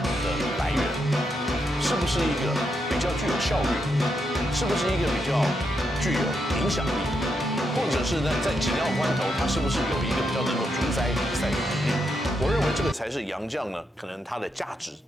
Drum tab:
CC |x---------------|----------------|----------------|----------------|
RD |--x-x-x-x-x-x-x-|x-x-x-x-x-x-x-x-|x-x-x-x-x-x-x-x-|x-x-x-x-x-x-x-x-|
SD |o---o---o---o---|o---o---o---o---|o---o---o---o---|o---o---o---o---|
BD |o-----o---------|o-----o---------|o-----o---------|o-----o-------o-|

CC |----------------|----------------|----------------|----------------|
RD |x-x-x-x-x-x-x-x-|x-x-x-x-x-x-x-x-|x-x-x-x-x-x-x-x-|x-x-x-x-x-x-x-x-|
SD |o---o---o---o---|o---o---o---o---|o---o---o---o---|o---o---o---o---|
BD |o-------o-o---oo|o-------o-o---oo|o-------o-o---oo|o-------o-o---oo|

CC |x---------------|
RD |--x-x-x-x-x-x-x-|
SD |o---o---o---o---|
BD |o-------o-o---oo|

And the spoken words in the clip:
的来源，是不是一个比较具有效率的，是不是一个比较具有影响力的，或者是呢，在紧要关头，他是不是有一个比较能够主宰比赛的能力？我认为这个才是杨将呢，可能他的价值